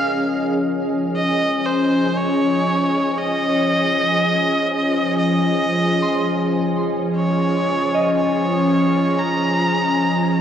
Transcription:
0.00 10.41 F3 medium
0.00 10.41 C#4 medium
0.00 10.41 G#4 medium
0.00 1.49 A#4 medium
0.00 1.90 D#5 soft
0.00 10.41 D#5 medium
0.00 0.63 F5 medium
0.00 10.41 F5 medium
1.16 1.68 D#5 medium
1.66 2.18 C5 medium
2.17 3.20 C#5 medium
3.18 5.17 D#5 medium
3.49 6.17 C#5 soft
5.18 6.63 D#5 medium
6.02 8.71 C6 medium
7.16 8.12 C#5 medium
7.95 10.41 D#5 soft
8.18 9.20 C#5 medium
9.19 10.41 A#5 medium

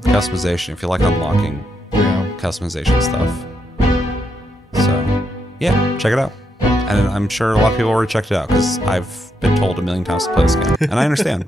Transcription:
0.05 0.14 B1 medium
0.05 0.15 B2 soft
0.05 0.35 B3 medium
0.05 0.36 B3 soft
0.05 0.36 F#4 medium
0.05 taiko soft
1.00 1.08 G#1 medium
1.00 1.09 G#2 medium
1.00 1.29 B3 soft
1.00 1.30 B3 medium
1.00 1.30 G#4 soft
1.31 1.39 G#1 soft
1.31 1.40 G#2 soft
1.31 1.41 B3 soft
1.31 1.40 D#4 soft
1.31 1.40 B4 soft
1.94 2.02 G#1 medium
1.94 2.03 G#2 medium
1.94 2.23 B3 soft
1.94 2.24 B3 soft
1.94 2.23 G#4 medium
2.88 2.96 E1 medium
2.88 2.96 E2 medium
2.88 3.17 B3 medium
2.88 3.17 G4 medium
2.88 taiko soft
3.19 3.27 E1 soft
3.19 3.28 E2 soft
3.19 3.27 B3 soft
3.19 3.27 E4 soft
3.19 3.28 B4 soft
3.81 3.89 E1 medium
3.81 3.90 E2 soft
3.81 4.11 B3 soft
3.81 4.11 B3 medium
3.81 4.11 G4 medium
3.81 taiko soft
4.75 4.83 G1 medium
4.75 4.84 G2 medium
4.75 5.04 B3 medium
4.75 5.05 B3 medium
4.75 5.05 G4 soft
5.07 5.15 G1 soft
5.07 5.15 G2 soft
5.07 5.15 B3 soft
5.07 5.15 D4 soft
5.07 5.16 B4 soft
5.69 5.77 G1 medium
5.69 5.77 G2 soft
5.69 5.98 B3 soft
5.69 5.98 B3 medium
5.69 5.99 G4 medium
6.62 6.70 B1 medium
6.62 6.72 B2 medium
6.62 6.91 B3 medium
6.62 6.92 B3 soft
6.62 6.92 F#4 soft
6.62 taiko soft
6.94 7.02 B1 soft
6.94 7.03 B2 soft
6.94 7.02 B3 soft
6.94 7.02 D4 soft
6.94 7.04 B4 soft
7.55 7.64 B1 medium
7.55 7.65 B2 soft
7.55 7.85 B3 soft
7.55 7.86 B3 soft
7.55 7.86 F#4 medium
8.50 8.59 G#1 soft
8.50 8.59 G#2 medium
8.50 8.79 B3 soft
8.50 8.79 G#4 soft
8.81 8.90 G#1 soft
8.81 8.90 G#2 soft
8.81 8.90 B3 soft
8.81 8.89 D#4 soft
8.81 8.89 B4 soft
9.44 9.52 G#1 soft
9.44 9.53 G#2 soft
9.44 9.73 B3 soft
9.44 9.73 G#4 medium
10.06 10.21 C4 soft
10.06 10.21 A4 soft
10.22 10.38 A3 soft
10.22 10.38 F#4 soft
10.37 10.46 E1 soft
10.37 10.76 E2 soft
10.37 10.46 E2 soft
10.37 10.67 E3 medium
10.37 10.76 G3 soft
10.37 10.76 B3 soft
10.37 10.76 E4 soft
10.37 10.76 G4 medium
10.37 taiko medium
10.37 sub drop soft
10.69 10.76 E1 soft
10.69 10.76 E2 soft
10.69 10.76 E3 soft
10.69 10.76 G3 soft

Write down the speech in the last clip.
Customization. If you like unlocking Yeah. customization stuff. So, yeah, check it out. And I'm sure a lot of people already checked it out because I've been told a million times to play this game, and I understand.